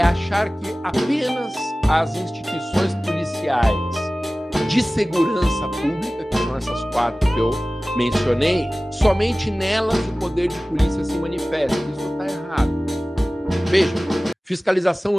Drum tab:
HH |x-x-x-x-x-x-x-x-x-x-x-x-|x-x-x-x-x-x-x-x-x-x-x-x-|x-x-x-x-x-x-x-x-x-x-x-x-|x-x-x-x-x-x-x-x-x-------|
SD |------o-----------o-----|------o-----------o---o-|------o-----------o---o-|------o-----------oooooo|
BD |o-----------o-----------|o-----------o-----------|o-----------o-----------|o-----------o---o-------|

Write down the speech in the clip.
achar que apenas as instituições policiais de segurança pública, que são essas quatro que eu mencionei, somente nelas o poder de polícia se manifesta. Isso está errado. Veja, fiscalização